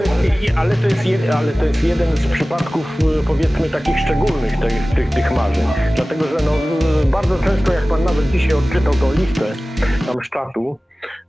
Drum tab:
RD |x-x-x-x-x-x-x-x-|x-x-xxx-x-x-x-x-|x-x-x-x-x-x-x-x-|
SD |---oo-o----oo---|----o----o--oo--|---oo-o----oo--o|
BD |-oo-----------o-|o------o--------|-oo-------------|